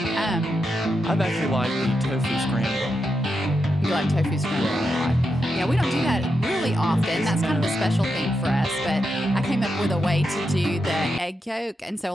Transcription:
\new Staff \with { instrumentName = "Overdriven electric guitar" } { \clef bass \time 4/4 \key a \minor \tempo 4 = 150 <a, e a>8 <a, e>8 <a, e>8 <a, e a>8 <a, e>8 <a, e>8 <a, e a>8 <a, e>8 | <c g c'>8 <c g>8 <c g>8 <c g c'>8 <c g>8 <c g c'>8 <c g>8 <c g>8 | <g, d g>8 <g, d>8 <g, d>8 <g, d g>8 <g, d>8 <g, d>8 <g, d g>8 <e, b, e>8 | <e, b, e>8 <e, b,>8 <e, b,>8 <e, b, e>8 <e, b,>8 <e, b, e>8 <e, b,>8 <e, b,>8 |
<a, e a>8 <a, e>8 <a, e>8 <a, e a>8 <a, e>8 <a, e>8 <a, e a>8 <a, e>8 | <c g c'>8 <c g>8 <c g>8 <c g c'>8 <c g>8 <c g c'>8 <c g>8 <c g>8 | <g, d g>8 <g, d>8 <g, d>8 <g, d g>8 <g, d>8 <g, d>8 <g, d g>8 <e, b, e>8 | }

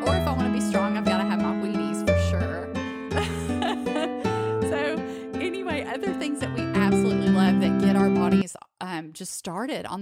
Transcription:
\new Staff \with { instrumentName = "Nylon-string guitar" } { \time 6/8 \key a \minor \tempo 4. = 57 << { e''4 d''8 e''8 r4 | d''4 c''8 gis'4 b'8 | a'2~ a'8 r8 | \key c \major r2. | } \\ { e,8 <gis e'>8 <gis e'>8 <gis e'>8 <gis e'>8 <gis e'>8 | f,8 <a c'>8 <a c'>8 e,8 <b d'>8 <b d'>8 | a,8 <a c'>8 <a c'>8 <a c'>8 <a c'>8 <a c'>8 | c16 e'16 g16 g'16 e'16 g16 c'16 e'16 g16 g'16 e'16 g16 | } >> }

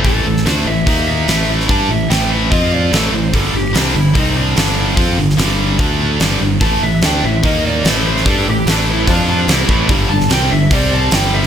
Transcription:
<<
  \new Staff \with { instrumentName = "Lead electric guitar" } { \time 4/4 \key a \minor \tempo 4 = 146 a'4 c''8 e''4 e''4 r8 | a''8 e''8 g''8 e''8 dis''8 d''8 a'8 c''8 | a'8 g'8 d'8 e'8 dis'8 d'8 d'4 | r1 |
a''8 e''8 g''8 e''8 dis''8 d''8 a'8 c''8 | a'8 g'8 d'8 e'8 d'8 d'8 e'4 | r8 a''8 g''8 e''8 d''8 a''8 g''8 e''8 | }
  \new Staff \with { instrumentName = "Tonewheel organ" } { \time 4/4 \key a \minor r1 | r1 | r1 | r1 |
<a e' b'>2 <dis' ais' f''>4 <a e' b'>4~ | <a e' b'>2 <f c' g'>4 <a e' b'>4 | <g d' a'>2 <c' g' d''>4 <g d' a'>4 | }
  \new Staff \with { instrumentName = "Distorted electric guitar" } { \clef bass \time 4/4 \key a \minor <a, e a>8 <a, e>8 <d a d'>8 <a, e>8 <dis ais dis'>4 <a, e a>4 | <g d' g'>8 <a, e>8 <a, e a>4 <f c' f'>4 <a, e a>8 <a, e>8 | <g, d g>8 <g, d>8 <c g c'>8 <g, d>8 <c g c'>4 <g, d g>4 | <f c' f'>8 <g, d>8 <g, d g>4 <d a d'>4 <g, d g>8 <g, d>8 |
<a, e a>8 <a, e>8 <d a d'>8 <a, e>8 <dis ais dis'>4 <a, e a>4 | <g d' g'>8 <a, e>8 <a, e a>4 <f c' f'>4 <c g c'>8 <a, e a>8 | <g, d g>8 <g, d>8 <c g c'>8 <g, d>8 <c g c'>4 <g, d g>4 | }
  \new Staff \with { instrumentName = "Distorted electric guitar" } { \clef bass \time 4/4 \key a \minor <a, e a>8 <a, e>8 <d a d'>8 <a, e>8 <dis ais dis'>4 <a, e a>4 | <g d' g'>8 <a, e>8 <a, e a>4 <f c' f'>4 <a, e a>8 <a, e>8 | <g, d g>8 <g, d>8 <c g c'>8 <g, d>8 <c g c'>4 <g, d g>4 | <f c' f'>8 <g, d>8 <g, d g>4 <d a d'>4 <g, d g>8 <g, d>8 |
<a, e a>8 <a, e>8 <d a d'>8 <a, e>8 <dis ais dis'>4 <a, e a>4 | <g d' g'>8 <a, e>8 <a, e a>4 <f c' f'>4 <c g c'>8 <a, e a>8 | <g, d g>8 <g, d>8 <c g c'>8 <g, d>8 <c g c'>4 <g, d g>4 | }
  \new Staff \with { instrumentName = "Fingered electric bass" } { \clef bass \time 4/4 \key a \minor a,,8 a,,8 d,8 a,,8 dis,4 a,,4 | g,8 a,,8 a,,4 f,4 a,,8 a,,8 | g,,8 g,,8 c,8 g,,8 c,4 g,,4 | f,8 g,,8 g,,4 d,4 g,,8 g,,8 |
a,,8 a,,8 d,8 a,,8 dis,4 a,,4 | g,8 a,,8 a,,4 f,4 c,8 a,,8 | g,,8 g,,8 c,8 g,,8 c,4 g,,4 | }
  \new DrumStaff \with { instrumentName = "Drums" } \drummode { \time 4/4 <hho bd>8. sn16 <hho sn>4 <hho bd>4 <hho sn>8. sn16 | <hho bd>4 <hho sn>4 <hho bd>4 <hho sn>4 | <hho bd>4 <hho sn>4 <hho bd>4 <hho sn>4 | <hho bd>8. sn16 <hho sn>4 <hho bd>4 <hho sn>4 |
<hho bd>4 <hho sn>4 <hho bd>4 <hho sn>8. sn16 | <hho bd>4 <hho sn>4 <hho bd>4 <hho sn>8 bd8 | <hho bd>8. sn16 <hho sn>4 <hho bd>4 <hho sn>4 | }
>>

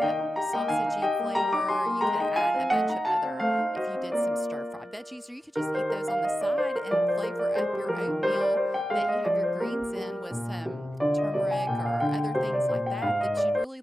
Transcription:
<<
  \new Staff \with { instrumentName = "Grand piano" } { \time 2/4 \key ees \major \tempo 4 = 88 << { <ees'' g''>8 <g'' bes''>16 <ees'' g''>16 <f'' aes''>8 <ees'' g''>8 | <g'' bes''>16 <bes'' d'''>16 <aes'' c'''>8 <g'' bes''>16 <ees'' g''>16 <f'' aes''>8 | <ees'' fis''>16 <fis'' bes''>16 <f'' a''>8 <c'' f''>8 <c'' ees''>8 | <bes' d''>4. r8 |
bes'16 c''16 bes'16 f''16 ees''16 d''16 c''16 bes'16 | d''16 c''16 bes'16 d''16 c''8 bes'8 | c''16 d''16 c''16 g''16 f''16 ees''16 d''16 c''16 | bes'4. r8 |
d''16 ees''16 d''16 aes''16 g''16 f''16 g''16 g''16 | c''16 d''16 c''16 g''16 f''16 ees''16 d''16 c''16 | } \\ { r2 | r2 | r2 | r2 |
g'2 | aes'2 | bes'4 r4 | g'4 r4 |
f'4 r4 | g'4 r4 | } >> }
  \new Staff \with { instrumentName = "Grand piano" } { \clef bass \time 2/4 \key ees \major ees16 ees'16 g'16 bes16 ees16 ees'16 g'16 bes16 | g16 ees'16 g'16 bes16 aes16 ees'16 f'16 c'16 | a16 ees'16 fis'16 c'16 a16 ees'16 fis'16 c'16 | <bes f'>4 r4 |
ees2 | f4 aes16 g16 f16 ees16 | g4 aes8 f8 | bes8 g8 bes,8 c8 |
d8 c8 bes,8 d8 | c8 bes,8 aes,4 | }
>>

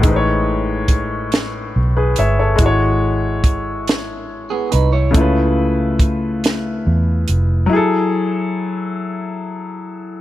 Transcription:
<<
  \new Staff \with { instrumentName = "Grand piano" } { \time 6/8 \key a \lydian \tempo 4. = 47 << { r2 r16 <gis' b'>16 <cis'' e''>16 <a' cis''>16~ | <a' cis''>16 r2 r8. | r2. | r2. | } \\ { <a, gis dis' b' c'' cis''>2. | <gis e' fis' cis''>2. | <cis a e' eis' b'>2. | <fis e' gis' a'>2. | } >> }
  \new Staff \with { instrumentName = "Clean electric guitar" } { \time 6/8 \key a \lydian r2. | r2 r16 <b gis'>16 <dis' b'>16 <e' cis''>16~ | <e' cis''>16 r2 r8. | r2. | }
  \new Staff \with { instrumentName = "Fingered electric bass" } { \clef bass \time 6/8 \key a \lydian a,,2 b,,8 g,,8 | gis,,2~ gis,,8 c,8 | cis,2 e,8 eis,,8 | r2. | }
  \new DrumStaff \with { instrumentName = "Drums" } \drummode { \time 6/8 <hh bd>4 <hh bd>8 <hh sn>4 hh8 | <hh bd>4 <hh bd>8 <hh sn>4 hh8 | <hh bd>4 <hh bd>8 <hh sn>4 hh8 | r4. r4. | }
>>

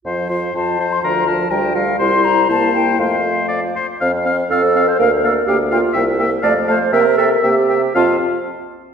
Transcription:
<<
  \new Staff \with { instrumentName = "Flute" } { \time 2/4 \key f \major \tempo 4 = 121 r4 a''8. c'''16 | bes''8 a''8 g''8 f''8 | c'''8 bes''8 a''8 g''8 | f''4. r8 |
f''8 f''8 f''8 f''8 | f''8 f''8 g''8 g''8 | g''8 g''8 a''8 a''8 | g''8 g''8 g''8 g''8 |
a''8 r4. | }
  \new Staff \with { instrumentName = "Oboe" } { \time 2/4 \key f \major c''8 c''8 c''8 c''8 | bes'8 bes'8 bes'8 bes'8 | c''4 c''4 | c''4 d''8 c''8 |
f''8 f''8 f''8 f''8 | f''8 f''8 f''8 f''8 | e''8 e''8 f''8 f''8 | e''8 e''8 e''8 e''8 |
f''8 r4. | }
  \new Staff \with { instrumentName = "Clarinet" } { \time 2/4 \key f \major f'8 f'8 f'8 f'8 | f'8 f'8 f'8 f'8 | e'4 e'4 | f'4. r8 |
r4 a'8. c''16 | bes'8 a'8 g'8 f'8 | r4 d''8 c''8 | bes'8 a'8 g'4 |
f'8 r4. | }
  \new Staff \with { instrumentName = "French horn" } { \time 2/4 \key f \major f8 f8 f8 f8 | f8 f8 g8 g8 | g4 bes4 | a4. r8 |
c'8 c'8 c'8 c'8 | bes8 bes8 bes8 bes8 | bes8 bes8 a8 a8 | bes8 bes8 bes8 bes8 |
c'8 r4. | }
  \new Staff \with { instrumentName = "Bassoon" } { \clef bass \time 2/4 \key f \major f,4 f,4 | d,4 d,4 | c,4 c,4 | f,4. r8 |
f,4 f,4 | d,4 d,4 | c,4 f,4 | c4 c4 |
f,8 r4. | }
>>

